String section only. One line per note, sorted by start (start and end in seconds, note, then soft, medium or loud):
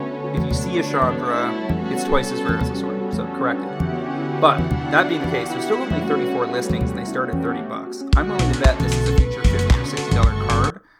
0.00 1.53 B3 medium
0.00 3.62 A4 medium
0.00 3.61 C#5 medium
1.55 3.63 G3 medium
1.55 3.63 F#4 medium
1.55 3.63 B4 medium
3.65 5.74 E3 medium
3.65 5.74 E4 medium
3.65 7.56 F#5 medium
5.75 7.58 A3 medium
5.75 7.58 E4 medium
5.75 7.58 B4 medium
5.75 7.58 C#5 medium
8.13 10.70 A4 medium
8.13 10.70 C#6 medium
9.97 10.70 F#5 medium
9.97 10.70 B5 medium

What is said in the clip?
if you see a Chandra, it's twice as rare as a Sorin. So corrected. But that being the case, there's still only 34 listings and they start at 30 bucks. I'm willing to bet this is a future 50 or 60 dollar card